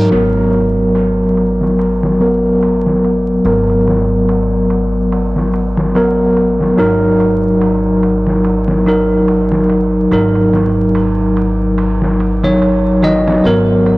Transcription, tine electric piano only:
0.00 0.11 F#3 medium
0.00 0.14 D#4 medium
0.00 0.13 A#4 loud
0.11 2.15 F#3 medium
0.11 2.16 B3 medium
0.11 2.17 A#4 medium
2.20 3.41 F#3 medium
2.20 3.41 B3 medium
2.20 3.42 A#4 medium
3.45 5.91 F#3 medium
3.45 5.91 B3 medium
3.45 5.92 A#4 medium
5.95 6.74 F#3 medium
5.95 6.75 B3 medium
5.95 6.75 A#4 medium
6.77 8.82 F#3 medium
6.77 8.83 D#4 medium
6.77 8.83 A#4 medium
8.86 10.07 F#3 medium
8.86 10.08 D#4 medium
8.86 10.08 A#4 medium
10.11 12.39 F#3 medium
10.11 12.39 D#4 medium
10.11 12.40 A#4 medium
12.43 12.99 F#3 medium
12.43 12.99 D#4 medium
12.43 12.99 C#5 medium
13.03 13.40 F#3 medium
13.03 13.41 D#4 medium
13.03 13.41 D#5 medium
13.44 13.98 F#3 medium
13.44 13.98 B3 medium
13.44 13.98 A#4 medium

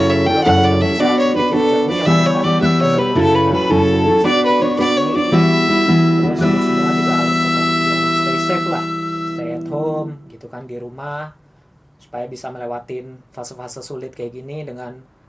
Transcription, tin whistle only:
2.08 2.26 E6 medium
2.26 2.32 E6 medium
2.31 2.47 C#6 medium
2.45 2.61 D6 medium
2.62 2.96 E6 loud
2.62 2.67 F#6 medium
2.98 3.16 B5 medium
3.16 3.21 B5 medium
3.20 3.37 A5 medium
3.36 3.53 B5 medium
3.54 3.72 B5 medium
3.71 4.27 A5 medium
4.25 4.46 D6 medium
4.44 4.64 B5 medium
4.62 4.80 C#6 medium
4.79 5.00 D6 medium
4.99 5.17 C#6 medium
5.16 5.32 D6 medium
5.32 6.20 E6 medium
6.41 9.34 E6 loud
6.41 6.46 F#6 loud

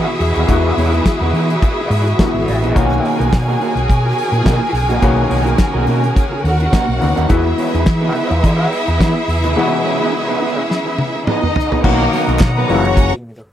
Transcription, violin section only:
0.00 2.72 E4 medium
0.00 2.72 E5 medium
2.76 6.41 G#4 medium
2.76 6.41 G#5 medium
6.45 7.28 F#4 medium
6.45 7.28 F#5 medium
7.29 11.23 E4 medium
7.29 11.23 E5 loud
11.26 11.82 D#4 medium
11.26 11.82 D#5 medium
11.84 12.37 A#3 loud
11.84 12.37 A#4 loud
12.56 12.66 B3 medium
12.56 12.66 B4 medium
12.86 13.16 C#4 medium
12.86 13.16 C#5 medium

